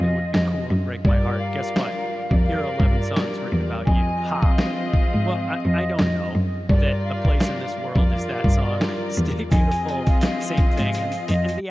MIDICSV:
0, 0, Header, 1, 5, 480
1, 0, Start_track
1, 0, Tempo, 705882
1, 712, Time_signature, 4, 2, 24, 8
1, 7895, End_track
2, 0, Start_track
2, 0, Title_t, "Flute"
2, 0, Program_c, 0, 73
2, 0, Note_on_c, 0, 75, 91
2, 211, Note_off_c, 0, 75, 0
2, 236, Note_on_c, 0, 75, 78
2, 450, Note_off_c, 0, 75, 0
2, 712, Note_on_c, 0, 74, 111
2, 928, Note_off_c, 0, 74, 0
2, 943, Note_on_c, 0, 77, 88
2, 1640, Note_off_c, 0, 77, 0
2, 1659, Note_on_c, 0, 77, 82
2, 2018, Note_off_c, 0, 77, 0
2, 2041, Note_on_c, 0, 74, 74
2, 2138, Note_off_c, 0, 74, 0
2, 2626, Note_on_c, 0, 80, 99
2, 2982, Note_off_c, 0, 80, 0
2, 3001, Note_on_c, 0, 77, 92
2, 3801, Note_off_c, 0, 77, 0
2, 3839, Note_on_c, 0, 75, 85
2, 4052, Note_off_c, 0, 75, 0
2, 4074, Note_on_c, 0, 75, 83
2, 4289, Note_off_c, 0, 75, 0
2, 4552, Note_on_c, 0, 74, 115
2, 4768, Note_off_c, 0, 74, 0
2, 4789, Note_on_c, 0, 77, 81
2, 5483, Note_off_c, 0, 77, 0
2, 5507, Note_on_c, 0, 77, 76
2, 5862, Note_off_c, 0, 77, 0
2, 5901, Note_on_c, 0, 74, 73
2, 5989, Note_off_c, 0, 74, 0
2, 6469, Note_on_c, 0, 80, 94
2, 6823, Note_off_c, 0, 80, 0
2, 6851, Note_on_c, 0, 77, 86
2, 7647, Note_off_c, 0, 77, 0
2, 7676, Note_on_c, 0, 75, 88
2, 7890, Note_off_c, 0, 75, 0
2, 7895, End_track
3, 0, Start_track
3, 0, Title_t, "String section"
3, 0, Program_c, 1, 48
3, 0, Note_on_c, 1, 53, 101
3, 0, Note_on_c, 1, 60, 99
3, 0, Note_on_c, 1, 65, 98
3, 0, Note_on_c, 1, 68, 88
3, 0, Note_on_c, 1, 75, 107
3, 564, Note_off_c, 1, 53, 0
3, 565, Note_off_c, 1, 60, 0
3, 566, Note_off_c, 1, 65, 0
3, 567, Note_off_c, 1, 68, 0
3, 569, Note_off_c, 1, 75, 0
3, 720, Note_on_c, 1, 43, 107
3, 722, Note_on_c, 1, 55, 93
3, 725, Note_on_c, 1, 65, 89
3, 727, Note_on_c, 1, 70, 92
3, 729, Note_on_c, 1, 74, 107
3, 1495, Note_off_c, 1, 43, 0
3, 1496, Note_off_c, 1, 55, 0
3, 1498, Note_off_c, 1, 65, 0
3, 1499, Note_off_c, 1, 70, 0
3, 1500, Note_off_c, 1, 74, 0
3, 1553, Note_on_c, 1, 43, 101
3, 1557, Note_on_c, 1, 55, 90
3, 1559, Note_on_c, 1, 65, 94
3, 1562, Note_on_c, 1, 70, 96
3, 1564, Note_on_c, 1, 74, 112
3, 2550, Note_off_c, 1, 43, 0
3, 2551, Note_off_c, 1, 55, 0
3, 2552, Note_off_c, 1, 65, 0
3, 2554, Note_off_c, 1, 70, 0
3, 2555, Note_off_c, 1, 74, 0
3, 2621, Note_on_c, 1, 53, 109
3, 2623, Note_on_c, 1, 60, 99
3, 2626, Note_on_c, 1, 65, 101
3, 2629, Note_on_c, 1, 68, 88
3, 2632, Note_on_c, 1, 75, 112
3, 4404, Note_off_c, 1, 53, 0
3, 4405, Note_off_c, 1, 60, 0
3, 4406, Note_off_c, 1, 65, 0
3, 4408, Note_off_c, 1, 68, 0
3, 4409, Note_off_c, 1, 75, 0
3, 4558, Note_on_c, 1, 43, 104
3, 4561, Note_on_c, 1, 55, 92
3, 4563, Note_on_c, 1, 65, 90
3, 4566, Note_on_c, 1, 70, 94
3, 4568, Note_on_c, 1, 74, 112
3, 5335, Note_off_c, 1, 43, 0
3, 5336, Note_off_c, 1, 55, 0
3, 5337, Note_off_c, 1, 65, 0
3, 5338, Note_off_c, 1, 70, 0
3, 5339, Note_off_c, 1, 74, 0
3, 5391, Note_on_c, 1, 43, 99
3, 5394, Note_on_c, 1, 55, 86
3, 5396, Note_on_c, 1, 65, 97
3, 5400, Note_on_c, 1, 70, 94
3, 5402, Note_on_c, 1, 74, 113
3, 6389, Note_off_c, 1, 43, 0
3, 6390, Note_off_c, 1, 55, 0
3, 6391, Note_off_c, 1, 65, 0
3, 6393, Note_off_c, 1, 70, 0
3, 6394, Note_off_c, 1, 74, 0
3, 6459, Note_on_c, 1, 53, 101
3, 6462, Note_on_c, 1, 60, 103
3, 6465, Note_on_c, 1, 65, 96
3, 6467, Note_on_c, 1, 68, 89
3, 6470, Note_on_c, 1, 75, 112
3, 7895, Note_off_c, 1, 53, 0
3, 7895, Note_off_c, 1, 60, 0
3, 7895, Note_off_c, 1, 65, 0
3, 7895, Note_off_c, 1, 68, 0
3, 7895, Note_off_c, 1, 75, 0
3, 7895, End_track
4, 0, Start_track
4, 0, Title_t, "Cello"
4, 0, Program_c, 2, 42
4, 0, Note_on_c, 2, 41, 96
4, 191, Note_off_c, 2, 41, 0
4, 237, Note_on_c, 2, 41, 90
4, 430, Note_off_c, 2, 41, 0
4, 478, Note_on_c, 2, 42, 99
4, 671, Note_off_c, 2, 42, 0
4, 715, Note_on_c, 2, 43, 102
4, 1019, Note_off_c, 2, 43, 0
4, 1574, Note_on_c, 2, 41, 90
4, 1656, Note_off_c, 2, 41, 0
4, 1904, Note_on_c, 2, 43, 92
4, 2103, Note_off_c, 2, 43, 0
4, 2396, Note_on_c, 2, 40, 96
4, 2590, Note_off_c, 2, 40, 0
4, 2635, Note_on_c, 2, 41, 102
4, 2939, Note_off_c, 2, 41, 0
4, 3493, Note_on_c, 2, 44, 87
4, 3576, Note_off_c, 2, 44, 0
4, 3838, Note_on_c, 2, 41, 95
4, 4031, Note_off_c, 2, 41, 0
4, 4077, Note_on_c, 2, 41, 96
4, 4270, Note_off_c, 2, 41, 0
4, 4318, Note_on_c, 2, 42, 99
4, 4511, Note_off_c, 2, 42, 0
4, 4555, Note_on_c, 2, 43, 100
4, 4859, Note_off_c, 2, 43, 0
4, 5413, Note_on_c, 2, 41, 90
4, 5495, Note_off_c, 2, 41, 0
4, 5744, Note_on_c, 2, 43, 90
4, 5942, Note_off_c, 2, 43, 0
4, 6236, Note_on_c, 2, 40, 93
4, 6429, Note_off_c, 2, 40, 0
4, 6474, Note_on_c, 2, 41, 108
4, 6778, Note_off_c, 2, 41, 0
4, 7332, Note_on_c, 2, 44, 90
4, 7415, Note_off_c, 2, 44, 0
4, 7676, Note_on_c, 2, 41, 94
4, 7870, Note_off_c, 2, 41, 0
4, 7895, End_track
5, 0, Start_track
5, 0, Title_t, "Drums"
5, 231, Note_on_c, 9, 40, 93
5, 235, Note_on_c, 9, 38, 113
5, 299, Note_off_c, 9, 40, 0
5, 303, Note_off_c, 9, 38, 0
5, 712, Note_on_c, 9, 36, 102
5, 780, Note_off_c, 9, 36, 0
5, 1196, Note_on_c, 9, 40, 94
5, 1201, Note_on_c, 9, 38, 118
5, 1264, Note_off_c, 9, 40, 0
5, 1269, Note_off_c, 9, 38, 0
5, 1571, Note_on_c, 9, 36, 86
5, 1639, Note_off_c, 9, 36, 0
5, 1902, Note_on_c, 9, 36, 95
5, 1970, Note_off_c, 9, 36, 0
5, 2152, Note_on_c, 9, 40, 90
5, 2156, Note_on_c, 9, 38, 112
5, 2220, Note_off_c, 9, 40, 0
5, 2224, Note_off_c, 9, 38, 0
5, 2632, Note_on_c, 9, 36, 101
5, 2700, Note_off_c, 9, 36, 0
5, 3009, Note_on_c, 9, 36, 96
5, 3077, Note_off_c, 9, 36, 0
5, 3117, Note_on_c, 9, 40, 97
5, 3121, Note_on_c, 9, 38, 118
5, 3185, Note_off_c, 9, 40, 0
5, 3189, Note_off_c, 9, 38, 0
5, 3356, Note_on_c, 9, 36, 92
5, 3424, Note_off_c, 9, 36, 0
5, 4071, Note_on_c, 9, 40, 92
5, 4075, Note_on_c, 9, 38, 116
5, 4139, Note_off_c, 9, 40, 0
5, 4143, Note_off_c, 9, 38, 0
5, 4552, Note_on_c, 9, 36, 102
5, 4620, Note_off_c, 9, 36, 0
5, 4929, Note_on_c, 9, 36, 98
5, 4997, Note_off_c, 9, 36, 0
5, 5035, Note_on_c, 9, 40, 96
5, 5039, Note_on_c, 9, 38, 114
5, 5103, Note_off_c, 9, 40, 0
5, 5107, Note_off_c, 9, 38, 0
5, 5410, Note_on_c, 9, 36, 87
5, 5478, Note_off_c, 9, 36, 0
5, 5741, Note_on_c, 9, 36, 91
5, 5809, Note_off_c, 9, 36, 0
5, 5991, Note_on_c, 9, 40, 90
5, 5995, Note_on_c, 9, 38, 113
5, 6059, Note_off_c, 9, 40, 0
5, 6063, Note_off_c, 9, 38, 0
5, 6470, Note_on_c, 9, 82, 68
5, 6471, Note_on_c, 9, 36, 98
5, 6474, Note_on_c, 9, 42, 91
5, 6538, Note_off_c, 9, 82, 0
5, 6539, Note_off_c, 9, 36, 0
5, 6542, Note_off_c, 9, 42, 0
5, 6607, Note_on_c, 9, 42, 54
5, 6610, Note_on_c, 9, 82, 49
5, 6675, Note_off_c, 9, 42, 0
5, 6678, Note_off_c, 9, 82, 0
5, 6723, Note_on_c, 9, 42, 62
5, 6791, Note_off_c, 9, 42, 0
5, 6845, Note_on_c, 9, 42, 51
5, 6845, Note_on_c, 9, 82, 56
5, 6848, Note_on_c, 9, 36, 99
5, 6913, Note_off_c, 9, 42, 0
5, 6913, Note_off_c, 9, 82, 0
5, 6916, Note_off_c, 9, 36, 0
5, 6945, Note_on_c, 9, 42, 88
5, 6946, Note_on_c, 9, 82, 76
5, 6955, Note_on_c, 9, 40, 95
5, 6959, Note_on_c, 9, 38, 120
5, 7013, Note_off_c, 9, 42, 0
5, 7014, Note_off_c, 9, 82, 0
5, 7023, Note_off_c, 9, 40, 0
5, 7027, Note_off_c, 9, 38, 0
5, 7079, Note_on_c, 9, 42, 52
5, 7080, Note_on_c, 9, 82, 51
5, 7147, Note_off_c, 9, 42, 0
5, 7148, Note_off_c, 9, 82, 0
5, 7190, Note_on_c, 9, 42, 65
5, 7195, Note_on_c, 9, 36, 93
5, 7258, Note_off_c, 9, 42, 0
5, 7263, Note_off_c, 9, 36, 0
5, 7327, Note_on_c, 9, 42, 59
5, 7327, Note_on_c, 9, 82, 49
5, 7395, Note_off_c, 9, 42, 0
5, 7395, Note_off_c, 9, 82, 0
5, 7433, Note_on_c, 9, 82, 70
5, 7444, Note_on_c, 9, 42, 95
5, 7501, Note_off_c, 9, 82, 0
5, 7512, Note_off_c, 9, 42, 0
5, 7560, Note_on_c, 9, 42, 56
5, 7563, Note_on_c, 9, 82, 53
5, 7628, Note_off_c, 9, 42, 0
5, 7631, Note_off_c, 9, 82, 0
5, 7672, Note_on_c, 9, 42, 85
5, 7675, Note_on_c, 9, 82, 51
5, 7740, Note_off_c, 9, 42, 0
5, 7743, Note_off_c, 9, 82, 0
5, 7806, Note_on_c, 9, 82, 43
5, 7811, Note_on_c, 9, 42, 57
5, 7874, Note_off_c, 9, 82, 0
5, 7879, Note_off_c, 9, 42, 0
5, 7895, End_track
0, 0, End_of_file